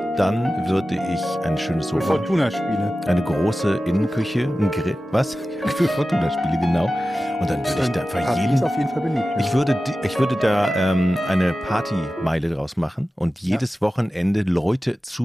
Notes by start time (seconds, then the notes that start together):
Already playing: D#2 F5
0.20 A#2
0.45 D#3 F#5
0.72 F#3
0.98 C#4 F5
1.23 A#4 C#5
1.48 D#4 D#5
1.76 F#4
2.00 F#1 F#2 C#5
2.28 C#3
2.54 D#3 F5
2.82 A3
3.07 C#4 D#5
3.33 A4 C5
3.59 D#4 C#5
3.87 A4
4.11 D#4
4.37 A4
4.61 D#4 A4
4.88 A4
5.13 D#4
5.39 A4
5.62 C#4 C#5
5.87 D#3 D#5
6.12 C#2 F5
6.38 G#2 F#5
6.62 C#3 G#5
6.88 A#3 F#5
7.14 D#4 F5
7.40 G#4
7.65 C#4 D#5
7.91 A#4
8.15 A#1 F5
8.41 F2
8.66 C#3 F#5
8.92 A#3
9.16 C#4 F5
9.43 G#4
9.68 C#4 D#5
9.94 A#4
10.15 F#1 C#5
10.40 C#2 D#5
10.64 E3 E5
10.92 A3
11.16 C#4 D#5
11.43 G#4
11.67 E4 C#5
11.93 A4
12.17 E4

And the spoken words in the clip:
Dann würde ich ein schönes Für Sofa, Fortuna-Spiele. eine große Innenküche, ein Grill, was? Für Fortuna-Spiele, genau. Und dann würde ich da einfach Paris jeden, ist auf jeden Fall beliebt. Ja. ich würde, ich würde da ähm, eine Partymeile draus machen und jedes Wochenende Leute zu